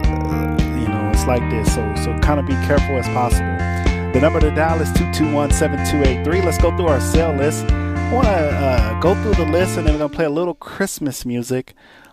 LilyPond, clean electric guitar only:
\new Staff \with { instrumentName = "Clean electric guitar" } { \time 4/4 \key f \mixolydian \tempo 4 = 110 <ees g bes ees' g'>8 bes8 ees'8 g'8 g8 ees'8 g'8 ees'8 | f8 c'8 f'8 a'8 c'8 f'8 a'8 f'8 | f8 c'8 f'8 a'8 c'8 f'8 a'8 f'8 | f8 d'8 f'8 a'8 d'8 f'8 g'16 a'16 f'8 |
f8 d'8 f'8 a'8 r2 | }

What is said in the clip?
uh, you know, it's like this. So so kind of be careful as possible. The number to dial is two two one seven two eight three. Let's go through our sale list. I want to uh, go through the list and then we're going to play a little Christmas music